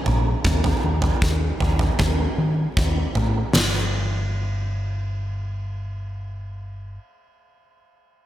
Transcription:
0.06 A#1, floor tom
0.44 D#2, kick, floor tom
0.64 floor tom
0.84 D#2
1.02 floor tom
1.22 D#2, kick
1.60 D#2, floor tom
1.79 floor tom
1.99 D#2, kick, floor tom
2.38 D#3
2.77 D#2, kick, floor tom
3.15 A2, floor tom
3.54 G1, snare, ride bell

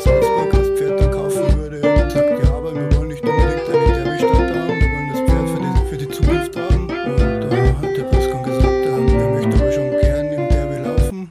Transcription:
0.06 C3 G3 G4 C5, kick
0.22 A#4
0.38 G4
0.53 G3 G4, kick
0.88 G3
1.01 C3, kick
1.35 G3
1.49 G3, kick
1.83 D4 A#4
1.96 G2 F4, kick
2.15 D4
2.30 B3
2.42 D3, kick
2.75 D3
2.91 D3, kick
3.23 B3 A#4
3.37 D3, kick
3.42 F4
3.57 G4
3.69 F4
3.74 A#4
3.85 D3 F4, kick
4.05 F4
4.19 C4 A#4
4.33 F#3, kick
4.38 F4
4.54 F4
4.69 A4
4.81 A2, kick
5.14 C4
5.28 E3, kick
5.59 F#3
5.75 G2 G4, kick
6.09 F4
6.23 D3, kick
6.27 F4
6.56 F4 G4
6.70 D3, kick
6.89 F4
7.06 B3
7.18 A2 F4, kick
7.51 B2 G4
7.65 C3, kick
7.83 G4
8.00 C4
8.13 E3 G4, kick
8.46 C4 G4
8.60 G2 G4, kick
8.97 A#3
9.08 kick
9.12 A#2
9.42 A2
9.55 G2 D4, kick
9.92 D4
10.03 D3, kick
10.38 F4
10.50 G2, kick
10.85 B3
10.98 D3, kick

